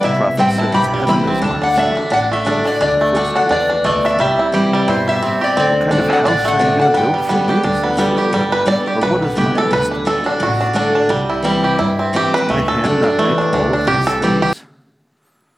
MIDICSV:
0, 0, Header, 1, 5, 480
1, 0, Start_track
1, 0, Key_signature, 1, "major"
1, 0, Tempo, 345821
1, 51, Time_signature, 4, 2, 24, 8
1, 20168, End_track
2, 0, Start_track
2, 0, Title_t, "Resonator guitar played with a steel bar"
2, 0, Program_c, 0, 25
2, 68, Note_on_c, 0, 76, 105
2, 550, Note_off_c, 0, 76, 0
2, 555, Note_on_c, 0, 79, 101
2, 793, Note_off_c, 0, 79, 0
2, 820, Note_on_c, 0, 81, 96
2, 1027, Note_off_c, 0, 81, 0
2, 1033, Note_on_c, 0, 83, 115
2, 1502, Note_off_c, 0, 83, 0
2, 1525, Note_on_c, 0, 83, 115
2, 1992, Note_off_c, 0, 83, 0
2, 1998, Note_on_c, 0, 81, 104
2, 2234, Note_off_c, 0, 81, 0
2, 2267, Note_on_c, 0, 78, 101
2, 2471, Note_off_c, 0, 78, 0
2, 2483, Note_on_c, 0, 76, 101
2, 2961, Note_off_c, 0, 76, 0
2, 2961, Note_on_c, 0, 78, 103
2, 3030, Note_off_c, 0, 78, 0
2, 3232, Note_on_c, 0, 76, 105
2, 3663, Note_off_c, 0, 76, 0
2, 3709, Note_on_c, 0, 74, 87
2, 3898, Note_off_c, 0, 74, 0
2, 3914, Note_on_c, 0, 74, 98
2, 4349, Note_off_c, 0, 74, 0
2, 4665, Note_on_c, 0, 78, 91
2, 4735, Note_off_c, 0, 78, 0
2, 4885, Note_on_c, 0, 74, 94
2, 5315, Note_off_c, 0, 74, 0
2, 5358, Note_on_c, 0, 74, 93
2, 5619, Note_off_c, 0, 74, 0
2, 5630, Note_on_c, 0, 76, 90
2, 5822, Note_off_c, 0, 76, 0
2, 5839, Note_on_c, 0, 76, 93
2, 6271, Note_off_c, 0, 76, 0
2, 6586, Note_on_c, 0, 74, 84
2, 6790, Note_off_c, 0, 74, 0
2, 6793, Note_on_c, 0, 72, 91
2, 7031, Note_off_c, 0, 72, 0
2, 7061, Note_on_c, 0, 76, 98
2, 7496, Note_off_c, 0, 76, 0
2, 7549, Note_on_c, 0, 74, 89
2, 7751, Note_off_c, 0, 74, 0
2, 7767, Note_on_c, 0, 74, 91
2, 8503, Note_on_c, 0, 78, 87
2, 8517, Note_off_c, 0, 74, 0
2, 8688, Note_off_c, 0, 78, 0
2, 8713, Note_on_c, 0, 74, 94
2, 8976, Note_off_c, 0, 74, 0
2, 8991, Note_on_c, 0, 78, 96
2, 9421, Note_off_c, 0, 78, 0
2, 9457, Note_on_c, 0, 78, 88
2, 9664, Note_off_c, 0, 78, 0
2, 9670, Note_on_c, 0, 79, 87
2, 11044, Note_off_c, 0, 79, 0
2, 20168, End_track
3, 0, Start_track
3, 0, Title_t, "Five-string banjo"
3, 0, Program_c, 1, 105
3, 55, Note_on_c, 1, 64, 61
3, 543, Note_on_c, 1, 60, 60
3, 747, Note_off_c, 1, 64, 0
3, 810, Note_on_c, 1, 64, 61
3, 1031, Note_on_c, 1, 67, 69
3, 1231, Note_off_c, 1, 60, 0
3, 1300, Note_on_c, 1, 55, 60
3, 1454, Note_off_c, 1, 64, 0
3, 1511, Note_on_c, 1, 64, 58
3, 1715, Note_off_c, 1, 67, 0
3, 1767, Note_on_c, 1, 60, 55
3, 1939, Note_off_c, 1, 55, 0
3, 1971, Note_off_c, 1, 60, 0
3, 1976, Note_on_c, 1, 62, 64
3, 1981, Note_off_c, 1, 64, 0
3, 2243, Note_off_c, 1, 62, 0
3, 2243, Note_on_c, 1, 62, 53
3, 2459, Note_off_c, 1, 62, 0
3, 2465, Note_on_c, 1, 62, 62
3, 2717, Note_off_c, 1, 62, 0
3, 2734, Note_on_c, 1, 62, 61
3, 2922, Note_off_c, 1, 62, 0
3, 2939, Note_on_c, 1, 62, 70
3, 3214, Note_on_c, 1, 57, 58
3, 3405, Note_off_c, 1, 62, 0
3, 3422, Note_on_c, 1, 62, 56
3, 3667, Note_off_c, 1, 62, 0
3, 3684, Note_on_c, 1, 62, 54
3, 3856, Note_off_c, 1, 57, 0
3, 3882, Note_off_c, 1, 62, 0
3, 3898, Note_on_c, 1, 62, 63
3, 4179, Note_on_c, 1, 57, 55
3, 4375, Note_off_c, 1, 62, 0
3, 4391, Note_on_c, 1, 62, 58
3, 4640, Note_off_c, 1, 62, 0
3, 4657, Note_on_c, 1, 62, 58
3, 4818, Note_off_c, 1, 57, 0
3, 4850, Note_off_c, 1, 62, 0
3, 4867, Note_on_c, 1, 62, 67
3, 5113, Note_off_c, 1, 62, 0
3, 5129, Note_on_c, 1, 62, 58
3, 5339, Note_on_c, 1, 57, 77
3, 5603, Note_off_c, 1, 62, 0
3, 5620, Note_on_c, 1, 62, 58
3, 5814, Note_off_c, 1, 57, 0
3, 5821, Note_off_c, 1, 62, 0
3, 5829, Note_on_c, 1, 55, 81
3, 6095, Note_on_c, 1, 64, 61
3, 6297, Note_on_c, 1, 67, 61
3, 6513, Note_off_c, 1, 55, 0
3, 6570, Note_on_c, 1, 55, 72
3, 6736, Note_off_c, 1, 64, 0
3, 6774, Note_on_c, 1, 64, 69
3, 6987, Note_off_c, 1, 67, 0
3, 7030, Note_off_c, 1, 55, 0
3, 7046, Note_on_c, 1, 55, 62
3, 7254, Note_on_c, 1, 60, 60
3, 7466, Note_off_c, 1, 64, 0
3, 7513, Note_on_c, 1, 67, 59
3, 7691, Note_off_c, 1, 55, 0
3, 7712, Note_off_c, 1, 60, 0
3, 7727, Note_off_c, 1, 67, 0
3, 7729, Note_on_c, 1, 60, 64
3, 8201, Note_on_c, 1, 62, 59
3, 8423, Note_off_c, 1, 60, 0
3, 8458, Note_off_c, 1, 62, 0
3, 8464, Note_on_c, 1, 62, 59
3, 8674, Note_off_c, 1, 62, 0
3, 8679, Note_on_c, 1, 62, 74
3, 8950, Note_on_c, 1, 57, 57
3, 9152, Note_off_c, 1, 62, 0
3, 9158, Note_on_c, 1, 62, 61
3, 9425, Note_off_c, 1, 62, 0
3, 9431, Note_on_c, 1, 62, 59
3, 9603, Note_off_c, 1, 57, 0
3, 9634, Note_on_c, 1, 59, 63
3, 9906, Note_on_c, 1, 55, 59
3, 10106, Note_off_c, 1, 59, 0
3, 10122, Note_on_c, 1, 59, 59
3, 10397, Note_on_c, 1, 67, 60
3, 10561, Note_off_c, 1, 55, 0
3, 10603, Note_off_c, 1, 62, 0
3, 10608, Note_on_c, 1, 62, 67
3, 10820, Note_off_c, 1, 59, 0
3, 10875, Note_on_c, 1, 59, 60
3, 11047, Note_off_c, 1, 67, 0
3, 11083, Note_on_c, 1, 55, 74
3, 11303, Note_off_c, 1, 62, 0
3, 11352, Note_on_c, 1, 67, 57
3, 11526, Note_off_c, 1, 59, 0
3, 11558, Note_off_c, 1, 55, 0
3, 11567, Note_off_c, 1, 67, 0
3, 11575, Note_on_c, 1, 55, 72
3, 11830, Note_on_c, 1, 71, 98
3, 12040, Note_off_c, 1, 71, 0
3, 12046, Note_on_c, 1, 74, 100
3, 12266, Note_off_c, 1, 55, 0
3, 12317, Note_on_c, 1, 67, 58
3, 12525, Note_off_c, 1, 74, 0
3, 12531, Note_on_c, 1, 71, 96
3, 12802, Note_on_c, 1, 59, 57
3, 12967, Note_off_c, 1, 67, 0
3, 13019, Note_on_c, 1, 67, 62
3, 13291, Note_off_c, 1, 71, 0
3, 13296, Note_on_c, 1, 69, 89
3, 13450, Note_off_c, 1, 59, 0
3, 13486, Note_off_c, 1, 69, 0
3, 13495, Note_off_c, 1, 67, 0
3, 13505, Note_on_c, 1, 71, 100
3, 13761, Note_on_c, 1, 62, 52
3, 13945, Note_off_c, 1, 71, 0
3, 13978, Note_on_c, 1, 69, 88
3, 14227, Note_off_c, 1, 62, 0
3, 14238, Note_off_c, 1, 69, 0
3, 14243, Note_on_c, 1, 62, 60
3, 14474, Note_on_c, 1, 66, 76
3, 14704, Note_off_c, 1, 62, 0
3, 14721, Note_on_c, 1, 62, 61
3, 14919, Note_off_c, 1, 62, 0
3, 14935, Note_on_c, 1, 62, 57
3, 15184, Note_off_c, 1, 62, 0
3, 15201, Note_on_c, 1, 62, 56
3, 15409, Note_on_c, 1, 55, 75
3, 15413, Note_off_c, 1, 62, 0
3, 15635, Note_off_c, 1, 66, 0
3, 15678, Note_on_c, 1, 64, 59
3, 15874, Note_off_c, 1, 55, 0
3, 15891, Note_on_c, 1, 55, 60
3, 16159, Note_on_c, 1, 67, 62
3, 16329, Note_off_c, 1, 64, 0
3, 16364, Note_on_c, 1, 64, 66
3, 16586, Note_off_c, 1, 55, 0
3, 16644, Note_on_c, 1, 60, 58
3, 16810, Note_off_c, 1, 67, 0
3, 16881, Note_on_c, 1, 67, 90
3, 17063, Note_off_c, 1, 64, 0
3, 17129, Note_on_c, 1, 71, 107
3, 17142, Note_off_c, 1, 67, 0
3, 17293, Note_off_c, 1, 60, 0
3, 17347, Note_on_c, 1, 57, 75
3, 17572, Note_off_c, 1, 71, 0
3, 17601, Note_on_c, 1, 69, 94
3, 17820, Note_on_c, 1, 62, 56
3, 18034, Note_off_c, 1, 57, 0
3, 18078, Note_off_c, 1, 62, 0
3, 18094, Note_on_c, 1, 62, 60
3, 18303, Note_on_c, 1, 57, 67
3, 18555, Note_off_c, 1, 62, 0
3, 18572, Note_on_c, 1, 62, 56
3, 18719, Note_off_c, 1, 69, 0
3, 18776, Note_off_c, 1, 62, 0
3, 18793, Note_on_c, 1, 62, 57
3, 18993, Note_off_c, 1, 57, 0
3, 19045, Note_off_c, 1, 62, 0
3, 19062, Note_on_c, 1, 62, 56
3, 19259, Note_on_c, 1, 67, 91
3, 19264, Note_off_c, 1, 62, 0
3, 19505, Note_off_c, 1, 67, 0
3, 19527, Note_on_c, 1, 69, 88
3, 19757, Note_on_c, 1, 67, 57
3, 20001, Note_off_c, 1, 67, 0
3, 20018, Note_on_c, 1, 67, 87
3, 20019, Note_off_c, 1, 69, 0
3, 20168, Note_off_c, 1, 67, 0
3, 20168, End_track
4, 0, Start_track
4, 0, Title_t, "Steel-string acoustic guitar"
4, 0, Program_c, 2, 25
4, 40, Note_on_c, 2, 48, 97
4, 516, Note_on_c, 2, 52, 89
4, 530, Note_on_c, 2, 55, 91
4, 537, Note_on_c, 2, 60, 91
4, 548, Note_on_c, 2, 64, 90
4, 780, Note_off_c, 2, 64, 0
4, 781, Note_off_c, 2, 52, 0
4, 787, Note_off_c, 2, 55, 0
4, 791, Note_off_c, 2, 60, 0
4, 797, Note_on_c, 2, 64, 67
4, 825, Note_on_c, 2, 60, 54
4, 963, Note_off_c, 2, 48, 0
4, 1002, Note_off_c, 2, 64, 0
4, 1004, Note_on_c, 2, 43, 89
4, 1016, Note_off_c, 2, 60, 0
4, 1483, Note_on_c, 2, 52, 95
4, 1493, Note_on_c, 2, 55, 98
4, 1501, Note_on_c, 2, 60, 105
4, 1508, Note_on_c, 2, 64, 93
4, 1925, Note_off_c, 2, 43, 0
4, 1946, Note_off_c, 2, 52, 0
4, 1951, Note_off_c, 2, 55, 0
4, 1955, Note_off_c, 2, 60, 0
4, 1958, Note_off_c, 2, 64, 0
4, 1965, Note_on_c, 2, 50, 91
4, 2424, Note_off_c, 2, 50, 0
4, 2440, Note_on_c, 2, 50, 82
4, 2452, Note_on_c, 2, 57, 94
4, 2461, Note_on_c, 2, 62, 93
4, 2473, Note_on_c, 2, 66, 85
4, 2692, Note_off_c, 2, 66, 0
4, 2702, Note_off_c, 2, 50, 0
4, 2708, Note_off_c, 2, 57, 0
4, 2708, Note_on_c, 2, 66, 67
4, 2713, Note_off_c, 2, 62, 0
4, 2738, Note_on_c, 2, 62, 53
4, 2917, Note_off_c, 2, 66, 0
4, 2918, Note_on_c, 2, 45, 89
4, 2932, Note_off_c, 2, 62, 0
4, 3396, Note_on_c, 2, 50, 82
4, 3413, Note_on_c, 2, 57, 84
4, 3419, Note_on_c, 2, 62, 94
4, 3429, Note_on_c, 2, 66, 99
4, 3651, Note_off_c, 2, 66, 0
4, 3660, Note_off_c, 2, 50, 0
4, 3667, Note_on_c, 2, 66, 53
4, 3668, Note_off_c, 2, 57, 0
4, 3671, Note_off_c, 2, 62, 0
4, 3702, Note_on_c, 2, 62, 46
4, 3841, Note_off_c, 2, 45, 0
4, 3877, Note_off_c, 2, 66, 0
4, 3894, Note_off_c, 2, 62, 0
4, 3895, Note_on_c, 2, 50, 87
4, 4351, Note_off_c, 2, 50, 0
4, 4367, Note_on_c, 2, 50, 84
4, 4377, Note_on_c, 2, 57, 80
4, 4389, Note_on_c, 2, 62, 91
4, 4397, Note_on_c, 2, 66, 94
4, 4827, Note_off_c, 2, 50, 0
4, 4832, Note_off_c, 2, 57, 0
4, 4838, Note_off_c, 2, 62, 0
4, 4842, Note_off_c, 2, 66, 0
4, 4846, Note_on_c, 2, 52, 81
4, 5307, Note_off_c, 2, 52, 0
4, 5333, Note_on_c, 2, 47, 88
4, 5790, Note_off_c, 2, 47, 0
4, 5810, Note_on_c, 2, 48, 93
4, 6278, Note_on_c, 2, 52, 79
4, 6296, Note_on_c, 2, 55, 97
4, 6303, Note_on_c, 2, 60, 90
4, 6307, Note_on_c, 2, 64, 90
4, 6727, Note_off_c, 2, 48, 0
4, 6742, Note_off_c, 2, 52, 0
4, 6751, Note_off_c, 2, 55, 0
4, 6755, Note_off_c, 2, 60, 0
4, 6757, Note_off_c, 2, 64, 0
4, 6771, Note_on_c, 2, 47, 86
4, 7229, Note_off_c, 2, 47, 0
4, 7252, Note_on_c, 2, 48, 92
4, 7709, Note_off_c, 2, 48, 0
4, 7730, Note_on_c, 2, 50, 86
4, 8186, Note_off_c, 2, 50, 0
4, 8202, Note_on_c, 2, 50, 82
4, 8212, Note_on_c, 2, 57, 85
4, 8220, Note_on_c, 2, 60, 85
4, 8226, Note_on_c, 2, 66, 98
4, 8664, Note_off_c, 2, 50, 0
4, 8669, Note_off_c, 2, 57, 0
4, 8673, Note_off_c, 2, 60, 0
4, 8676, Note_off_c, 2, 66, 0
4, 8695, Note_on_c, 2, 45, 84
4, 9152, Note_on_c, 2, 50, 90
4, 9168, Note_on_c, 2, 57, 89
4, 9176, Note_on_c, 2, 60, 89
4, 9187, Note_on_c, 2, 66, 95
4, 9609, Note_off_c, 2, 45, 0
4, 9619, Note_off_c, 2, 50, 0
4, 9627, Note_off_c, 2, 57, 0
4, 9631, Note_off_c, 2, 60, 0
4, 9636, Note_off_c, 2, 66, 0
4, 9639, Note_on_c, 2, 43, 99
4, 10118, Note_on_c, 2, 50, 83
4, 10132, Note_on_c, 2, 55, 88
4, 10140, Note_on_c, 2, 59, 90
4, 10149, Note_on_c, 2, 67, 96
4, 10363, Note_off_c, 2, 67, 0
4, 10380, Note_off_c, 2, 50, 0
4, 10380, Note_on_c, 2, 67, 69
4, 10387, Note_off_c, 2, 55, 0
4, 10391, Note_off_c, 2, 59, 0
4, 10416, Note_on_c, 2, 59, 55
4, 10561, Note_off_c, 2, 43, 0
4, 10592, Note_off_c, 2, 67, 0
4, 10597, Note_on_c, 2, 50, 87
4, 10610, Note_off_c, 2, 59, 0
4, 11048, Note_off_c, 2, 50, 0
4, 11064, Note_on_c, 2, 50, 91
4, 11076, Note_on_c, 2, 55, 91
4, 11084, Note_on_c, 2, 59, 99
4, 11093, Note_on_c, 2, 67, 100
4, 11318, Note_off_c, 2, 67, 0
4, 11333, Note_off_c, 2, 50, 0
4, 11335, Note_on_c, 2, 67, 58
4, 11339, Note_off_c, 2, 55, 0
4, 11343, Note_off_c, 2, 59, 0
4, 11368, Note_on_c, 2, 59, 48
4, 11550, Note_off_c, 2, 67, 0
4, 11558, Note_on_c, 2, 43, 88
4, 11566, Note_off_c, 2, 59, 0
4, 12015, Note_on_c, 2, 50, 90
4, 12027, Note_on_c, 2, 55, 84
4, 12038, Note_on_c, 2, 59, 91
4, 12043, Note_on_c, 2, 67, 86
4, 12283, Note_off_c, 2, 67, 0
4, 12289, Note_off_c, 2, 50, 0
4, 12295, Note_off_c, 2, 55, 0
4, 12300, Note_on_c, 2, 67, 61
4, 12301, Note_off_c, 2, 59, 0
4, 12328, Note_on_c, 2, 59, 50
4, 12481, Note_off_c, 2, 43, 0
4, 12511, Note_on_c, 2, 50, 89
4, 12512, Note_off_c, 2, 67, 0
4, 12526, Note_off_c, 2, 59, 0
4, 12966, Note_off_c, 2, 50, 0
4, 12983, Note_on_c, 2, 50, 81
4, 12995, Note_on_c, 2, 55, 88
4, 13004, Note_on_c, 2, 59, 100
4, 13010, Note_on_c, 2, 67, 98
4, 13242, Note_off_c, 2, 67, 0
4, 13253, Note_off_c, 2, 50, 0
4, 13258, Note_on_c, 2, 67, 57
4, 13259, Note_off_c, 2, 55, 0
4, 13264, Note_off_c, 2, 59, 0
4, 13286, Note_on_c, 2, 59, 50
4, 13472, Note_off_c, 2, 67, 0
4, 13473, Note_on_c, 2, 50, 87
4, 13486, Note_off_c, 2, 59, 0
4, 13933, Note_off_c, 2, 50, 0
4, 13950, Note_on_c, 2, 50, 79
4, 13964, Note_on_c, 2, 57, 86
4, 13973, Note_on_c, 2, 62, 87
4, 13984, Note_on_c, 2, 66, 85
4, 14197, Note_off_c, 2, 66, 0
4, 14214, Note_on_c, 2, 66, 65
4, 14217, Note_off_c, 2, 50, 0
4, 14224, Note_off_c, 2, 57, 0
4, 14225, Note_off_c, 2, 62, 0
4, 14242, Note_on_c, 2, 62, 57
4, 14430, Note_off_c, 2, 66, 0
4, 14432, Note_on_c, 2, 45, 90
4, 14444, Note_off_c, 2, 62, 0
4, 14899, Note_on_c, 2, 50, 85
4, 14913, Note_on_c, 2, 57, 94
4, 14925, Note_on_c, 2, 62, 92
4, 14934, Note_on_c, 2, 66, 101
4, 15360, Note_off_c, 2, 45, 0
4, 15374, Note_off_c, 2, 50, 0
4, 15381, Note_off_c, 2, 57, 0
4, 15387, Note_off_c, 2, 62, 0
4, 15391, Note_off_c, 2, 66, 0
4, 15394, Note_on_c, 2, 48, 85
4, 15858, Note_on_c, 2, 52, 85
4, 15877, Note_on_c, 2, 55, 93
4, 15882, Note_on_c, 2, 60, 91
4, 15889, Note_on_c, 2, 64, 97
4, 16321, Note_off_c, 2, 48, 0
4, 16334, Note_off_c, 2, 52, 0
4, 16344, Note_off_c, 2, 55, 0
4, 16346, Note_off_c, 2, 60, 0
4, 16350, Note_off_c, 2, 64, 0
4, 16360, Note_on_c, 2, 43, 86
4, 16836, Note_on_c, 2, 52, 77
4, 16844, Note_on_c, 2, 55, 92
4, 16856, Note_on_c, 2, 60, 90
4, 16868, Note_on_c, 2, 64, 90
4, 17284, Note_off_c, 2, 43, 0
4, 17304, Note_off_c, 2, 52, 0
4, 17307, Note_off_c, 2, 55, 0
4, 17314, Note_off_c, 2, 60, 0
4, 17320, Note_off_c, 2, 64, 0
4, 17331, Note_on_c, 2, 50, 87
4, 17801, Note_off_c, 2, 50, 0
4, 17817, Note_on_c, 2, 50, 85
4, 17830, Note_on_c, 2, 57, 84
4, 17838, Note_on_c, 2, 62, 88
4, 17847, Note_on_c, 2, 66, 89
4, 18062, Note_off_c, 2, 66, 0
4, 18072, Note_off_c, 2, 50, 0
4, 18078, Note_off_c, 2, 57, 0
4, 18078, Note_on_c, 2, 66, 65
4, 18082, Note_off_c, 2, 62, 0
4, 18110, Note_on_c, 2, 62, 53
4, 18284, Note_off_c, 2, 66, 0
4, 18300, Note_off_c, 2, 62, 0
4, 18307, Note_on_c, 2, 52, 79
4, 18759, Note_off_c, 2, 52, 0
4, 18776, Note_on_c, 2, 50, 83
4, 19234, Note_off_c, 2, 50, 0
4, 19251, Note_on_c, 2, 48, 89
4, 19740, Note_on_c, 2, 52, 91
4, 19746, Note_on_c, 2, 55, 79
4, 19757, Note_on_c, 2, 60, 89
4, 19766, Note_on_c, 2, 64, 90
4, 20168, Note_off_c, 2, 48, 0
4, 20168, Note_off_c, 2, 52, 0
4, 20168, Note_off_c, 2, 55, 0
4, 20168, Note_off_c, 2, 60, 0
4, 20168, Note_off_c, 2, 64, 0
4, 20168, End_track
5, 0, Start_track
5, 0, Title_t, "Upright bass"
5, 0, Program_c, 3, 32
5, 47, Note_on_c, 3, 36, 94
5, 376, Note_off_c, 3, 36, 0
5, 531, Note_on_c, 3, 33, 81
5, 939, Note_off_c, 3, 33, 0
5, 1003, Note_on_c, 3, 35, 90
5, 1415, Note_off_c, 3, 35, 0
5, 1483, Note_on_c, 3, 36, 88
5, 1894, Note_off_c, 3, 36, 0
5, 1966, Note_on_c, 3, 38, 95
5, 2623, Note_off_c, 3, 38, 0
5, 2927, Note_on_c, 3, 33, 83
5, 3584, Note_off_c, 3, 33, 0
5, 3897, Note_on_c, 3, 38, 91
5, 4550, Note_off_c, 3, 38, 0
5, 4856, Note_on_c, 3, 40, 80
5, 5261, Note_off_c, 3, 40, 0
5, 5339, Note_on_c, 3, 38, 91
5, 5743, Note_off_c, 3, 38, 0
5, 5818, Note_on_c, 3, 36, 92
5, 6470, Note_off_c, 3, 36, 0
5, 6776, Note_on_c, 3, 43, 83
5, 7429, Note_off_c, 3, 43, 0
5, 7730, Note_on_c, 3, 38, 93
5, 8385, Note_off_c, 3, 38, 0
5, 8683, Note_on_c, 3, 33, 86
5, 9340, Note_off_c, 3, 33, 0
5, 9640, Note_on_c, 3, 31, 91
5, 10299, Note_off_c, 3, 31, 0
5, 10599, Note_on_c, 3, 38, 81
5, 11258, Note_off_c, 3, 38, 0
5, 11556, Note_on_c, 3, 31, 88
5, 12216, Note_off_c, 3, 31, 0
5, 12521, Note_on_c, 3, 35, 79
5, 12933, Note_off_c, 3, 35, 0
5, 12999, Note_on_c, 3, 36, 84
5, 13412, Note_off_c, 3, 36, 0
5, 13477, Note_on_c, 3, 38, 85
5, 14138, Note_off_c, 3, 38, 0
5, 14441, Note_on_c, 3, 33, 83
5, 15100, Note_off_c, 3, 33, 0
5, 15403, Note_on_c, 3, 36, 90
5, 16062, Note_off_c, 3, 36, 0
5, 16377, Note_on_c, 3, 43, 84
5, 17032, Note_off_c, 3, 43, 0
5, 17337, Note_on_c, 3, 38, 98
5, 17664, Note_off_c, 3, 38, 0
5, 17818, Note_on_c, 3, 42, 86
5, 18224, Note_off_c, 3, 42, 0
5, 18305, Note_on_c, 3, 40, 80
5, 18708, Note_off_c, 3, 40, 0
5, 18775, Note_on_c, 3, 38, 90
5, 19183, Note_off_c, 3, 38, 0
5, 19248, Note_on_c, 3, 36, 92
5, 19906, Note_off_c, 3, 36, 0
5, 20168, End_track
0, 0, End_of_file